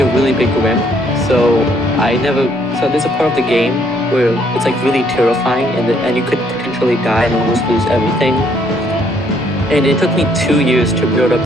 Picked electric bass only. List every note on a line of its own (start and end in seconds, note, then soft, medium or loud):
0.00 0.12 D1 medium
0.15 0.27 D1 medium
0.30 0.42 D1 medium
0.45 0.69 D1 loud
0.75 0.87 D1 loud
0.91 1.03 D1 medium
1.06 1.18 D1 loud
1.21 1.33 D1 medium
1.36 1.48 D1 medium
1.52 1.64 D1 medium
1.67 1.91 D1 loud
1.97 2.09 D1 loud
2.13 2.25 D1 medium
7.16 7.30 D1 medium
7.32 7.45 A1 medium
7.46 7.60 D1 medium
7.61 7.76 D1 medium
7.77 7.91 D1 medium
7.92 8.06 A1 medium
8.06 8.21 A1 loud
8.22 8.36 D1 medium
8.38 8.52 D1 medium
8.53 8.67 B1 medium
8.68 8.83 D1 medium
8.84 8.98 G1 medium
8.99 9.13 D1 loud
9.14 9.28 D1 medium
9.30 9.43 D1 loud
9.44 9.59 G1 loud
9.60 9.74 A1 loud
9.75 9.89 E2 medium
9.90 10.04 A1 medium
10.05 10.20 A1 medium
10.21 10.35 A1 loud
10.36 10.50 E2 medium
10.51 10.65 E2 loud
10.66 10.81 A1 medium
10.82 10.96 A1 loud
10.96 11.11 G1 medium
11.12 11.27 A1 medium
11.28 11.42 D2 medium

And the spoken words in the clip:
a really big wimp, so I never. So there's a part of the game where it's like really terrifying, and the, and you could potentially die and almost lose everything. And it took me two years to build up